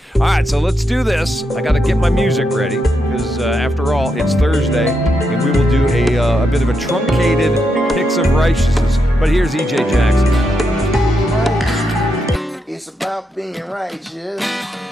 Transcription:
0.15 A1 B2 C3 A3 G4, shaker
0.49 A1, shaker
0.69 shaker
0.82 shaker
1.17 shaker
1.35 shaker
1.50 B4, shaker
1.69 A1
1.84 G4, shaker
2.03 G1, shaker
2.17 C5, shaker
2.51 G4, shaker
2.70 shaker
2.85 D2 D3 F3 C4 E4 A4, shaker
3.18 D2, shaker
3.39 shaker
3.53 shaker
3.86 shaker
4.06 shaker
4.19 G2 D5, shaker
4.39 D2
4.53 A4, shaker
4.72 shaker
4.87 E5, shaker
5.06 D2
5.21 A4, shaker
5.40 shaker
5.54 A#1 G#3 A#3 C#4 G#4, shaker
5.88 A#1, shaker
6.07 high bongo, shaker
6.22 shaker
6.55 shaker
6.74 shaker
6.89 C5, shaker
7.07 A#1 A#3 C#4 F4 G#4 C5, high bongo
7.23 G#4, shaker
7.42 G#1, shaker
7.56 C#5, shaker
7.75 A#3 C#4 F4 G#4 C6
7.90 G#4, high bongo, shaker
8.10 shaker
8.24 E1 E3 G3 D4 F#4, shaker
8.57 E1, shaker
8.77 high bongo, shaker
8.92 shaker
9.25 shaker
9.44 shaker
9.59 B4, shaker
9.77 G3 D4 E4 F#4 B4, high bongo
9.91 B1 G3 D4 E4 F#4 D5, shaker
10.11 shaker
10.26 F#4, shaker
10.45 G1
10.60 F#4, high bongo, shaker
10.79 G1, shaker
10.94 A1 C3 A3 G4, kick, crash, low woodblock, shaker
11.27 A1, shaker
11.46 high bongo, low woodblock, shaker
11.61 finger snap, kick, shaker
11.95 low woodblock, shaker
12.14 shaker
12.29 B4, kick, shaker

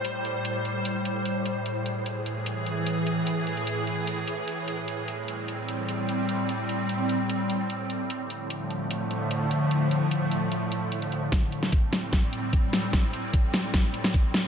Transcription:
Already playing: A2 G3 C5
0.05 closed hi-hat
0.25 closed hi-hat
0.45 closed hi-hat
0.65 closed hi-hat
0.85 closed hi-hat
1.05 closed hi-hat
1.25 closed hi-hat
1.46 closed hi-hat
1.66 E3 G#4, closed hi-hat
1.86 closed hi-hat
2.06 closed hi-hat
2.26 closed hi-hat
2.46 closed hi-hat
2.66 closed hi-hat
2.87 closed hi-hat
3.07 closed hi-hat
3.27 closed hi-hat
3.47 closed hi-hat
3.57 closed hi-hat
3.67 closed hi-hat
3.87 closed hi-hat
4.07 closed hi-hat
4.27 closed hi-hat
4.48 closed hi-hat
4.68 closed hi-hat
4.88 G3 C4, closed hi-hat
5.08 closed hi-hat
5.28 closed hi-hat
5.48 closed hi-hat
5.68 closed hi-hat
5.89 closed hi-hat
6.09 closed hi-hat
6.29 closed hi-hat
6.49 closed hi-hat
6.69 closed hi-hat
6.89 closed hi-hat
7.09 closed hi-hat
7.30 closed hi-hat
7.50 closed hi-hat
7.70 closed hi-hat
7.90 closed hi-hat
8.10 A2 D3 F3 A3, closed hi-hat
8.30 closed hi-hat
8.50 closed hi-hat
8.70 closed hi-hat
8.91 closed hi-hat
9.11 closed hi-hat
9.31 closed hi-hat
9.51 closed hi-hat
9.71 closed hi-hat
9.91 closed hi-hat
10.11 closed hi-hat
10.31 closed hi-hat
10.52 closed hi-hat
10.72 closed hi-hat
10.92 closed hi-hat
11.02 closed hi-hat
11.12 closed hi-hat
11.32 A2 G3 C4, kick, snare, closed hi-hat
11.52 closed hi-hat
11.63 snare
11.72 kick, closed hi-hat
11.93 snare, closed hi-hat
12.13 kick, snare, closed hi-hat
12.33 closed hi-hat
12.53 kick, closed hi-hat
12.73 snare, closed hi-hat
12.93 kick, snare, closed hi-hat
13.13 closed hi-hat
13.33 kick, closed hi-hat
13.54 snare, closed hi-hat
13.74 kick, snare, closed hi-hat
13.94 closed hi-hat
14.04 snare
14.14 kick, closed hi-hat
14.34 snare, closed hi-hat

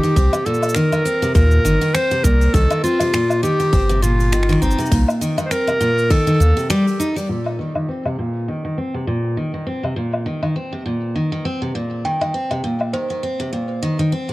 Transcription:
Already playing: G4
0.03 D#3, open hi-hat, cabasa
0.16 C2 C4, kick, open hi-hat, cabasa
0.33 C3, cabasa, low woodblock
0.46 A#2 A4, cabasa
0.54 cabasa
0.62 open hi-hat, cabasa, low woodblock
0.69 cabasa
0.75 D#3 A#4, finger snap, open hi-hat, cabasa
0.92 D#3, cabasa, low woodblock
1.05 C4, open hi-hat, cabasa
1.22 C3, open hi-hat, cabasa
1.34 D#2 A#2 A#4, kick, open hi-hat, cabasa
1.51 cabasa
1.65 G1 D#3, open hi-hat, cabasa
1.81 D#3, open hi-hat, cabasa
1.94 C4 C5, finger snap, open hi-hat, cabasa
2.11 C3, open hi-hat, cabasa
2.24 C2 A#2 A#4, kick, cabasa
2.41 open hi-hat, cabasa
2.54 C2 D#3 A4, kick, open hi-hat, cabasa
2.70 D#3, cabasa, low woodblock
2.84 C4 F4, cabasa
3.00 C3, open hi-hat, cabasa, low woodblock
3.13 A#2, finger snap, open hi-hat, cabasa
3.30 cabasa, low woodblock
3.43 D#3 G4, open hi-hat, cabasa
3.60 D#3, open hi-hat, cabasa
3.73 G1 C4, kick, open hi-hat, cabasa
3.89 C3, cabasa
4.02 A#2 F4, open hi-hat, cabasa
4.20 open hi-hat, cabasa
4.32 D#3, finger snap, open hi-hat, cabasa
4.43 finger snap
4.49 D#3, finger snap, open hi-hat, cabasa
4.62 G1 C4 D#4, kick, cabasa
4.71 cabasa
4.78 C3, open hi-hat, cabasa
4.86 cabasa
4.91 C2 A#2, kick, open hi-hat, cabasa
5.08 cabasa, low woodblock
5.21 D#3, open hi-hat, cabasa
5.38 D#3, cabasa, low woodblock
5.45 C5
5.51 C4 A#4, finger snap, open hi-hat, cabasa
5.67 C3, cabasa, low woodblock
5.80 A#2, open hi-hat, cabasa
5.97 open hi-hat, cabasa
6.10 D#3 A4, kick, open hi-hat, cabasa
6.27 D#3, cabasa
6.34 open hi-hat
6.40 D#2 A#3, cabasa
6.57 C3, open hi-hat, cabasa
6.70 G3 G4, finger snap, open hi-hat, cabasa
6.87 open hi-hat, cabasa
7.00 D#4, cabasa
7.16 G3, open hi-hat, cabasa
7.29 A#2
7.46 low woodblock
7.59 D#3
7.75 D#3, low woodblock
7.89 C4
8.05 C3, low woodblock
8.19 A#2
8.48 D#3
8.65 D#3
8.78 C4
8.94 C3
9.07 A#2
9.37 D#3
9.54 D#3
9.67 C4
9.83 C3, low woodblock
9.96 A#2
10.13 low woodblock
10.26 D#3
10.43 D#3, low woodblock
10.56 C4
10.73 C3
10.86 A#2
11.16 D#3
11.32 D#3
11.45 C4
11.62 C3
11.75 A#2
12.05 D#3 G5
12.21 D#3, low woodblock
12.34 C4
12.51 C3, low woodblock
12.64 A#2
12.81 low woodblock
12.93 D#3 C5
13.10 D#3
13.23 C4
13.40 C3
13.53 A#2
13.83 D#3
13.99 D#3
14.12 C4
14.29 C3

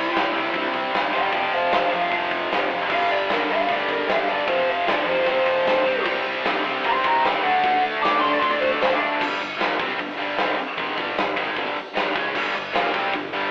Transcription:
Already playing: C3 G3 C4 E4
0.11 C3 G3 C4
0.16 C2, snare, open hi-hat
0.32 C3 G3 C4, open hi-hat
0.37 C3
0.46 snare
0.52 G2 C3 G3 C4, kick, open hi-hat
0.74 C2, kick, open hi-hat
0.91 C3 G3 C4, open hi-hat
0.95 C2, snare
1.12 F1 F2 C3 F3 D5 G5, open hi-hat
1.32 F1 F2 C3 F3 D5, kick, open hi-hat
1.36 G5
1.52 F1 C5 F5, open hi-hat
1.71 F1 F2 C3 F3 C5, snare, open hi-hat
1.75 F5
1.91 F2 C3 F3 F5, open hi-hat
2.09 C2 F2 C3 F3, kick
2.13 open hi-hat
2.31 F1, kick, open hi-hat
2.50 F1 F2 C3 F3, snare, open hi-hat
2.69 F1 F2 C3 F3, open hi-hat
2.90 G1 G2 D3 G3 F5, kick, crash
3.10 G1 D5, open hi-hat
3.28 G1 G2 D3 G3, snare, open hi-hat
3.33 A#4
3.49 G2 D3 G3 F5, open hi-hat
3.60 snare
3.67 D2 G2 D3 G3, kick, open hi-hat
3.73 D5
3.89 G1 A#4, kick, open hi-hat
4.07 G1 G2 D3 G3 F5, snare, open hi-hat
4.28 G1 G2 D3 G3 D5, open hi-hat
4.47 F1 F2 C3 F3 C5, kick, open hi-hat
4.66 F1, open hi-hat
4.70 F5
4.84 F1 F2 C3 F3, snare, open hi-hat
4.88 D5
5.05 F2 C3 F3 C5, open hi-hat
5.26 C2 F2 C3 F3 C5, kick, open hi-hat
5.46 F1, kick, open hi-hat
5.65 D2 F2 C3 F3, snare, open hi-hat
5.85 C2 C3 G3 C4, open hi-hat
6.06 C2 C3 G3 C4, kick, crash
6.25 C2, open hi-hat
6.44 C2 C3 G3 C4, snare, open hi-hat
6.64 C3 G3 C4, open hi-hat
6.84 G2 C3 G3 C4 G5 C6, kick, open hi-hat
6.96 snare
7.04 C2 G5 A#5, kick, open hi-hat
7.23 C#2 C3 G3 C4 D5 G5, snare, open hi-hat
7.43 D2 D3 A3 D4 F#5, open hi-hat
7.62 D2 D3 A3 D4, kick, open hi-hat
7.84 D2, open hi-hat
8.02 D2 D3 A3 D4 D6, snare, open hi-hat
8.19 D3 A3 D4 C6
8.23 D3 D4, open hi-hat
8.31 D5, snare
8.39 A2 D3 A3 D4 C6, kick, open hi-hat
8.51 D5
8.60 D2 C5, kick, open hi-hat
8.72 D5
8.81 D2 D3 A3 D4 C5, snare, open hi-hat
8.93 D4
9.01 D2 D3 A3 D4, open hi-hat
9.20 G1 G2 D3 G3, kick, crash
9.41 G1 G2 D3, open hi-hat
9.59 A#1 A#2 F3 A#3, snare, open hi-hat
9.78 C2 C3 G3 C4, kick, open hi-hat
9.89 snare
9.98 G1 G2 D3, kick, open hi-hat
10.10 snare
10.16 G1 G2 D3 G3, open hi-hat
10.37 C2 C3 G3 C4, snare, open hi-hat
10.56 muted overdriven electric guitar stroke, muted distorted electric guitar stroke, muted fingered electric bass stroke, open hi-hat
10.77 G#1 G#2 D#3 G#3, kick, open hi-hat
10.97 G1 G2 D3 G3, kick, open hi-hat
11.17 G1 G2 D3, snare, open hi-hat
11.37 G#1 G#2 D#3 G#3, kick, open hi-hat
11.56 G1 G2 D3 G3, kick, open hi-hat
11.75 muted distorted electric guitar stroke, muted overdriven electric guitar stroke, open hi-hat
11.94 G#1 G#2 D#3 G#3, snare, open hi-hat
12.15 C#2 C#3 G#3 C#4, kick, open hi-hat
12.35 G1 G2 D3 G3, kick, crash
12.55 G1 G2 D3, open hi-hat
12.73 A#1 A#2 F3 A#3, snare, open hi-hat
12.92 C2 C3 G3 C4, kick, open hi-hat
13.13 G1 G2 D3, kick, open hi-hat
13.33 G1 G2 D3 G3, open hi-hat

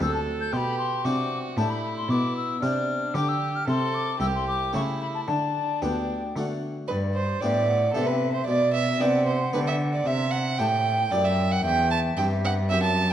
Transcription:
0.00 D2 C4 G4 A4 E6
0.14 A5
0.41 G6
0.52 B2 G4 C6
0.56 B5
0.78 C6
1.04 C3 D4 F#4 G4 D6
1.57 A2 D4 E4 G4 A5
1.70 B5
1.97 C6
2.08 B2 D6
2.37 E6
2.62 C3 D4 G4 F6
3.14 D3 D4 G4 D6
3.29 E6
3.55 F6
3.67 C3 A4 C6
3.94 D6
4.20 C2 E4 G4 E6
4.35 C6
4.48 D6
4.73 C#3 A3 E4 G4 C#6
5.01 B5
5.15 A5
5.27 D3 D4 A5
5.82 D2 B3 D4 G4 G5
6.36 D3 A3 D4 F#4
6.88 G2 B4 D5
7.14 C5
7.40 A2 B3 D4 G4 D5 G5
7.69 F#5
7.93 C3 B3 D4 G4 A4 E5
8.06 B4
8.33 C5
8.46 B2 D5
8.73 E5
9.00 C3 B3 D4 G4 D5 F#5
9.26 C5
9.53 D3 B3 D4 G4 B4
9.67 E5
9.93 D5
10.06 C3 E5
10.31 F#5
10.58 A2 E4 G4 G5 A5
10.85 G5
11.11 F#2 E4 G4 D5
11.25 E5
11.51 F#5
11.64 E2 E5 G5
11.91 A5
12.17 G2 C4 G4 G5
12.45 F#5
12.69 F#2 C4 G4 E5
12.83 A5

